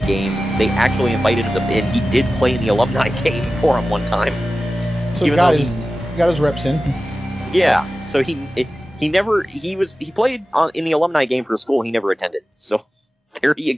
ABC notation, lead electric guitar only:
X:1
M:4/4
L:1/8
Q:"Swing" 1/4=70
K:Cm
V:1 name="Lead electric guitar"
g3 f e2 z d- | d6- d f | g3 g3 e f- | f2 f e4 z |]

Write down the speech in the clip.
game, they actually invited him to, and he did play in the alumni game for him one time. So he Even got though his he- he got his reps in. Yeah, so he he never he was he played on, in the alumni game for a school he never attended. So there you